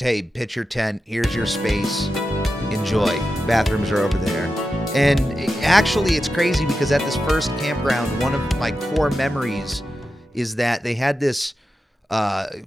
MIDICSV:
0, 0, Header, 1, 6, 480
1, 0, Start_track
1, 0, Tempo, 606061
1, 980, Time_signature, 4, 2, 24, 8
1, 9730, End_track
2, 0, Start_track
2, 0, Title_t, "Koto"
2, 0, Program_c, 0, 107
2, 986, Note_on_c, 0, 73, 95
2, 1347, Note_on_c, 0, 71, 86
2, 1709, Note_off_c, 0, 71, 0
2, 1713, Note_on_c, 0, 71, 85
2, 1949, Note_on_c, 0, 74, 104
2, 1996, Note_off_c, 0, 73, 0
2, 2427, Note_off_c, 0, 71, 0
2, 2430, Note_on_c, 0, 71, 98
2, 2902, Note_on_c, 0, 69, 93
2, 3216, Note_off_c, 0, 74, 0
2, 3381, Note_off_c, 0, 69, 0
2, 3385, Note_on_c, 0, 69, 73
2, 3837, Note_off_c, 0, 71, 0
2, 4822, Note_on_c, 0, 73, 99
2, 4892, Note_off_c, 0, 69, 0
2, 5179, Note_on_c, 0, 71, 85
2, 5535, Note_off_c, 0, 71, 0
2, 5538, Note_on_c, 0, 71, 82
2, 5776, Note_on_c, 0, 75, 104
2, 6134, Note_off_c, 0, 73, 0
2, 6255, Note_on_c, 0, 73, 98
2, 6496, Note_off_c, 0, 71, 0
2, 6499, Note_on_c, 0, 71, 78
2, 7000, Note_off_c, 0, 75, 0
2, 7567, Note_off_c, 0, 73, 0
2, 8148, Note_off_c, 0, 71, 0
2, 9730, End_track
3, 0, Start_track
3, 0, Title_t, "Synth keys"
3, 0, Program_c, 1, 88
3, 977, Note_on_c, 1, 55, 77
3, 982, Note_on_c, 1, 52, 63
3, 982, Note_on_c, 1, 62, 68
3, 984, Note_on_c, 1, 64, 68
3, 987, Note_on_c, 1, 71, 87
3, 1135, Control_c, 1, 64, 127
3, 1199, Note_off_c, 1, 55, 0
3, 1201, Note_off_c, 1, 62, 0
3, 1202, Note_off_c, 1, 64, 0
3, 1204, Note_off_c, 1, 71, 0
3, 1221, Note_on_c, 1, 55, 70
3, 1223, Note_on_c, 1, 62, 62
3, 1227, Note_on_c, 1, 64, 65
3, 1231, Note_on_c, 1, 71, 79
3, 1662, Note_off_c, 1, 55, 0
3, 1662, Note_off_c, 1, 62, 0
3, 1665, Note_off_c, 1, 64, 0
3, 1666, Note_off_c, 1, 71, 0
3, 1669, Note_off_c, 1, 52, 0
3, 1697, Note_on_c, 1, 55, 74
3, 1700, Note_on_c, 1, 62, 66
3, 1703, Note_on_c, 1, 64, 69
3, 1707, Note_on_c, 1, 71, 83
3, 2580, Note_off_c, 1, 55, 0
3, 2582, Note_off_c, 1, 62, 0
3, 2584, Note_off_c, 1, 64, 0
3, 2585, Note_off_c, 1, 71, 0
3, 2895, Note_on_c, 1, 57, 73
3, 2897, Note_on_c, 1, 64, 67
3, 2899, Note_on_c, 1, 52, 65
3, 2900, Note_on_c, 1, 66, 68
3, 2905, Note_on_c, 1, 73, 84
3, 2908, Control_c, 1, 64, 0
3, 3040, Control_c, 1, 64, 127
3, 3118, Note_off_c, 1, 57, 0
3, 3119, Note_off_c, 1, 64, 0
3, 3120, Note_off_c, 1, 66, 0
3, 3123, Note_off_c, 1, 73, 0
3, 3136, Note_on_c, 1, 57, 73
3, 3140, Note_on_c, 1, 64, 63
3, 3142, Note_on_c, 1, 66, 68
3, 3144, Note_on_c, 1, 73, 81
3, 3579, Note_off_c, 1, 57, 0
3, 3581, Note_off_c, 1, 64, 0
3, 3582, Note_off_c, 1, 66, 0
3, 3583, Note_off_c, 1, 73, 0
3, 3588, Note_off_c, 1, 52, 0
3, 3616, Note_on_c, 1, 57, 75
3, 3619, Note_on_c, 1, 64, 66
3, 3623, Note_on_c, 1, 66, 69
3, 3626, Note_on_c, 1, 73, 83
3, 4500, Note_off_c, 1, 57, 0
3, 4501, Note_off_c, 1, 64, 0
3, 4503, Note_off_c, 1, 66, 0
3, 4505, Note_off_c, 1, 73, 0
3, 4574, Note_on_c, 1, 57, 87
3, 4576, Note_on_c, 1, 63, 81
3, 4579, Note_on_c, 1, 52, 73
3, 4581, Note_on_c, 1, 66, 83
3, 4583, Note_on_c, 1, 71, 98
3, 4590, Control_c, 1, 64, 0
3, 4720, Control_c, 1, 64, 127
3, 5018, Note_off_c, 1, 57, 0
3, 5019, Note_off_c, 1, 63, 0
3, 5021, Note_off_c, 1, 66, 0
3, 5022, Note_off_c, 1, 71, 0
3, 5054, Note_on_c, 1, 57, 72
3, 5057, Note_on_c, 1, 63, 67
3, 5061, Note_on_c, 1, 66, 69
3, 5064, Note_on_c, 1, 71, 81
3, 5268, Note_off_c, 1, 52, 0
3, 5498, Note_off_c, 1, 57, 0
3, 5499, Note_off_c, 1, 63, 0
3, 5502, Note_off_c, 1, 66, 0
3, 5503, Note_off_c, 1, 71, 0
3, 5535, Note_on_c, 1, 57, 75
3, 5538, Note_on_c, 1, 63, 71
3, 5541, Note_on_c, 1, 66, 71
3, 5544, Note_on_c, 1, 73, 87
3, 6419, Note_off_c, 1, 57, 0
3, 6421, Note_off_c, 1, 63, 0
3, 6422, Note_off_c, 1, 66, 0
3, 6424, Note_off_c, 1, 73, 0
3, 6734, Note_on_c, 1, 55, 77
3, 6738, Note_on_c, 1, 52, 63
3, 6738, Note_on_c, 1, 62, 70
3, 6740, Note_on_c, 1, 66, 70
3, 6744, Note_on_c, 1, 71, 86
3, 6750, Control_c, 1, 64, 0
3, 6876, Control_c, 1, 64, 127
3, 6957, Note_off_c, 1, 55, 0
3, 6959, Note_off_c, 1, 62, 0
3, 6961, Note_off_c, 1, 66, 0
3, 6963, Note_off_c, 1, 71, 0
3, 6977, Note_on_c, 1, 55, 71
3, 6981, Note_on_c, 1, 62, 69
3, 6984, Note_on_c, 1, 66, 66
3, 6988, Note_on_c, 1, 71, 84
3, 7420, Note_off_c, 1, 55, 0
3, 7422, Note_off_c, 1, 62, 0
3, 7423, Note_off_c, 1, 66, 0
3, 7425, Note_off_c, 1, 71, 0
3, 7427, Note_off_c, 1, 52, 0
3, 7454, Note_on_c, 1, 55, 85
3, 7457, Note_on_c, 1, 62, 80
3, 7459, Note_on_c, 1, 66, 81
3, 7462, Note_on_c, 1, 71, 97
3, 8339, Note_off_c, 1, 55, 0
3, 8341, Note_off_c, 1, 62, 0
3, 8342, Note_off_c, 1, 66, 0
3, 8343, Note_off_c, 1, 71, 0
3, 8671, Control_c, 1, 64, 0
3, 9730, End_track
4, 0, Start_track
4, 0, Title_t, "Analog synth pad"
4, 0, Program_c, 2, 89
4, 984, Note_on_c, 2, 64, 89
4, 986, Note_on_c, 2, 55, 70
4, 987, Note_on_c, 2, 50, 83
4, 2883, Note_off_c, 2, 64, 0
4, 2884, Note_off_c, 2, 50, 0
4, 2884, Note_off_c, 2, 55, 0
4, 2901, Note_on_c, 2, 52, 77
4, 2901, Note_on_c, 2, 57, 68
4, 2903, Note_on_c, 2, 66, 87
4, 4564, Note_off_c, 2, 52, 0
4, 4564, Note_off_c, 2, 57, 0
4, 4564, Note_off_c, 2, 66, 0
4, 4582, Note_on_c, 2, 69, 87
4, 4584, Note_on_c, 2, 63, 81
4, 4585, Note_on_c, 2, 59, 73
4, 6719, Note_off_c, 2, 69, 0
4, 6720, Note_off_c, 2, 63, 0
4, 6738, Note_on_c, 2, 55, 84
4, 6741, Note_on_c, 2, 66, 82
4, 8631, Note_off_c, 2, 59, 0
4, 8640, Note_off_c, 2, 55, 0
4, 8641, Note_off_c, 2, 66, 0
4, 9730, End_track
5, 0, Start_track
5, 0, Title_t, "Fretless electric bass"
5, 0, Program_c, 3, 35
5, 981, Note_on_c, 3, 28, 107
5, 1161, Note_off_c, 3, 28, 0
5, 1340, Note_on_c, 3, 28, 94
5, 1430, Note_off_c, 3, 28, 0
5, 1580, Note_on_c, 3, 31, 79
5, 1670, Note_off_c, 3, 31, 0
5, 1821, Note_on_c, 3, 31, 84
5, 1911, Note_off_c, 3, 31, 0
5, 2061, Note_on_c, 3, 35, 88
5, 2151, Note_off_c, 3, 35, 0
5, 2303, Note_on_c, 3, 28, 81
5, 2392, Note_off_c, 3, 28, 0
5, 2539, Note_on_c, 3, 31, 82
5, 2629, Note_off_c, 3, 31, 0
5, 2661, Note_on_c, 3, 28, 88
5, 2751, Note_off_c, 3, 28, 0
5, 2778, Note_on_c, 3, 27, 75
5, 2869, Note_off_c, 3, 27, 0
5, 2900, Note_on_c, 3, 28, 96
5, 3080, Note_off_c, 3, 28, 0
5, 3258, Note_on_c, 3, 28, 88
5, 3349, Note_off_c, 3, 28, 0
5, 3376, Note_on_c, 3, 40, 100
5, 3558, Note_off_c, 3, 40, 0
5, 3738, Note_on_c, 3, 33, 77
5, 3829, Note_off_c, 3, 33, 0
5, 3980, Note_on_c, 3, 28, 92
5, 4070, Note_off_c, 3, 28, 0
5, 4098, Note_on_c, 3, 40, 89
5, 4279, Note_off_c, 3, 40, 0
5, 4457, Note_on_c, 3, 28, 86
5, 4548, Note_off_c, 3, 28, 0
5, 4574, Note_on_c, 3, 28, 110
5, 4666, Note_off_c, 3, 28, 0
5, 4699, Note_on_c, 3, 27, 90
5, 4789, Note_off_c, 3, 27, 0
5, 4820, Note_on_c, 3, 28, 105
5, 5000, Note_off_c, 3, 28, 0
5, 5181, Note_on_c, 3, 28, 89
5, 5270, Note_off_c, 3, 28, 0
5, 5419, Note_on_c, 3, 30, 81
5, 5510, Note_off_c, 3, 30, 0
5, 5660, Note_on_c, 3, 30, 84
5, 5750, Note_off_c, 3, 30, 0
5, 5900, Note_on_c, 3, 35, 90
5, 5990, Note_off_c, 3, 35, 0
5, 6140, Note_on_c, 3, 30, 90
5, 6230, Note_off_c, 3, 30, 0
5, 6381, Note_on_c, 3, 30, 88
5, 6470, Note_off_c, 3, 30, 0
5, 6497, Note_on_c, 3, 28, 98
5, 6588, Note_off_c, 3, 28, 0
5, 6619, Note_on_c, 3, 27, 89
5, 6709, Note_off_c, 3, 27, 0
5, 6739, Note_on_c, 3, 28, 107
5, 6919, Note_off_c, 3, 28, 0
5, 7100, Note_on_c, 3, 28, 85
5, 7190, Note_off_c, 3, 28, 0
5, 7219, Note_on_c, 3, 40, 88
5, 7399, Note_off_c, 3, 40, 0
5, 7581, Note_on_c, 3, 30, 90
5, 7671, Note_off_c, 3, 30, 0
5, 7816, Note_on_c, 3, 28, 91
5, 7907, Note_off_c, 3, 28, 0
5, 7938, Note_on_c, 3, 40, 97
5, 8119, Note_off_c, 3, 40, 0
5, 8302, Note_on_c, 3, 30, 85
5, 8391, Note_off_c, 3, 30, 0
5, 8421, Note_on_c, 3, 28, 90
5, 8511, Note_off_c, 3, 28, 0
5, 8541, Note_on_c, 3, 27, 85
5, 8630, Note_off_c, 3, 27, 0
5, 9730, End_track
6, 0, Start_track
6, 0, Title_t, "Drums"
6, 980, Note_on_c, 9, 42, 90
6, 981, Note_on_c, 9, 36, 111
6, 1060, Note_off_c, 9, 36, 0
6, 1060, Note_off_c, 9, 42, 0
6, 1218, Note_on_c, 9, 42, 79
6, 1297, Note_off_c, 9, 42, 0
6, 1340, Note_on_c, 9, 36, 87
6, 1419, Note_off_c, 9, 36, 0
6, 1457, Note_on_c, 9, 38, 106
6, 1457, Note_on_c, 9, 42, 88
6, 1536, Note_off_c, 9, 38, 0
6, 1536, Note_off_c, 9, 42, 0
6, 1697, Note_on_c, 9, 42, 67
6, 1776, Note_off_c, 9, 42, 0
6, 1939, Note_on_c, 9, 42, 89
6, 1940, Note_on_c, 9, 36, 88
6, 2018, Note_off_c, 9, 42, 0
6, 2019, Note_off_c, 9, 36, 0
6, 2179, Note_on_c, 9, 42, 74
6, 2258, Note_off_c, 9, 42, 0
6, 2418, Note_on_c, 9, 38, 119
6, 2419, Note_on_c, 9, 42, 79
6, 2497, Note_off_c, 9, 38, 0
6, 2498, Note_off_c, 9, 42, 0
6, 2660, Note_on_c, 9, 42, 57
6, 2740, Note_off_c, 9, 42, 0
6, 2778, Note_on_c, 9, 42, 55
6, 2857, Note_off_c, 9, 42, 0
6, 2898, Note_on_c, 9, 42, 90
6, 2900, Note_on_c, 9, 36, 112
6, 2977, Note_off_c, 9, 42, 0
6, 2979, Note_off_c, 9, 36, 0
6, 3137, Note_on_c, 9, 42, 81
6, 3217, Note_off_c, 9, 42, 0
6, 3259, Note_on_c, 9, 36, 85
6, 3338, Note_off_c, 9, 36, 0
6, 3377, Note_on_c, 9, 38, 107
6, 3377, Note_on_c, 9, 42, 89
6, 3456, Note_off_c, 9, 38, 0
6, 3456, Note_off_c, 9, 42, 0
6, 3616, Note_on_c, 9, 42, 70
6, 3695, Note_off_c, 9, 42, 0
6, 3858, Note_on_c, 9, 42, 94
6, 3937, Note_off_c, 9, 42, 0
6, 4098, Note_on_c, 9, 36, 89
6, 4098, Note_on_c, 9, 42, 78
6, 4177, Note_off_c, 9, 42, 0
6, 4178, Note_off_c, 9, 36, 0
6, 4336, Note_on_c, 9, 38, 108
6, 4338, Note_on_c, 9, 42, 83
6, 4415, Note_off_c, 9, 38, 0
6, 4417, Note_off_c, 9, 42, 0
6, 4458, Note_on_c, 9, 42, 61
6, 4538, Note_off_c, 9, 42, 0
6, 4578, Note_on_c, 9, 42, 52
6, 4657, Note_off_c, 9, 42, 0
6, 4697, Note_on_c, 9, 42, 52
6, 4776, Note_off_c, 9, 42, 0
6, 4820, Note_on_c, 9, 36, 114
6, 4821, Note_on_c, 9, 42, 87
6, 4900, Note_off_c, 9, 36, 0
6, 4900, Note_off_c, 9, 42, 0
6, 5062, Note_on_c, 9, 42, 81
6, 5142, Note_off_c, 9, 42, 0
6, 5180, Note_on_c, 9, 36, 92
6, 5259, Note_off_c, 9, 36, 0
6, 5301, Note_on_c, 9, 38, 109
6, 5301, Note_on_c, 9, 42, 90
6, 5380, Note_off_c, 9, 38, 0
6, 5380, Note_off_c, 9, 42, 0
6, 5540, Note_on_c, 9, 42, 68
6, 5620, Note_off_c, 9, 42, 0
6, 5780, Note_on_c, 9, 36, 84
6, 5783, Note_on_c, 9, 42, 93
6, 5859, Note_off_c, 9, 36, 0
6, 5862, Note_off_c, 9, 42, 0
6, 6020, Note_on_c, 9, 42, 77
6, 6100, Note_off_c, 9, 42, 0
6, 6259, Note_on_c, 9, 38, 115
6, 6260, Note_on_c, 9, 42, 84
6, 6338, Note_off_c, 9, 38, 0
6, 6340, Note_off_c, 9, 42, 0
6, 6378, Note_on_c, 9, 42, 60
6, 6457, Note_off_c, 9, 42, 0
6, 6499, Note_on_c, 9, 42, 57
6, 6578, Note_off_c, 9, 42, 0
6, 6738, Note_on_c, 9, 42, 87
6, 6739, Note_on_c, 9, 36, 111
6, 6817, Note_off_c, 9, 42, 0
6, 6819, Note_off_c, 9, 36, 0
6, 6977, Note_on_c, 9, 42, 83
6, 7056, Note_off_c, 9, 42, 0
6, 7099, Note_on_c, 9, 36, 85
6, 7178, Note_off_c, 9, 36, 0
6, 7218, Note_on_c, 9, 38, 109
6, 7218, Note_on_c, 9, 42, 85
6, 7297, Note_off_c, 9, 42, 0
6, 7298, Note_off_c, 9, 38, 0
6, 7458, Note_on_c, 9, 42, 68
6, 7538, Note_off_c, 9, 42, 0
6, 7699, Note_on_c, 9, 36, 91
6, 7699, Note_on_c, 9, 48, 56
6, 7778, Note_off_c, 9, 48, 0
6, 7779, Note_off_c, 9, 36, 0
6, 7940, Note_on_c, 9, 47, 71
6, 8019, Note_off_c, 9, 47, 0
6, 8180, Note_on_c, 9, 45, 81
6, 8259, Note_off_c, 9, 45, 0
6, 8299, Note_on_c, 9, 45, 77
6, 8379, Note_off_c, 9, 45, 0
6, 8418, Note_on_c, 9, 43, 95
6, 8497, Note_off_c, 9, 43, 0
6, 8538, Note_on_c, 9, 43, 92
6, 8618, Note_off_c, 9, 43, 0
6, 9730, End_track
0, 0, End_of_file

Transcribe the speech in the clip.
hey, pitch your tent. Here's your space. Enjoy. Bathrooms are over there. And actually, it's crazy because at this first campground, one of my core memories is that they had this uh,